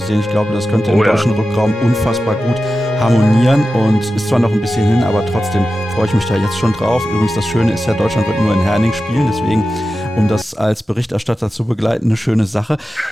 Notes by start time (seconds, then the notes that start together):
Already playing: F#2 G#4 A#4 C#5
0.15 G#2 G#4 C5
0.54 G#4
1.28 C#5
1.65 A#2 A#4
2.39 C3 G#4 D#5
2.81 A#4
3.22 G#4 C5 G#5
3.95 G#2 G#4
4.64 F#2 G#4 F#5
4.99 F5
5.34 G#4 C5 F#5
5.69 G#5
6.07 A#4 A#5
6.43 C6
6.82 F2 G#4 C#6
7.21 A#5
7.60 G#4 C#5 G#5
7.98 A#5
8.38 C6
8.77 C#6
9.16 F2 D#4 A4 A5
9.54 F#4
9.93 F#2 C#4 G#5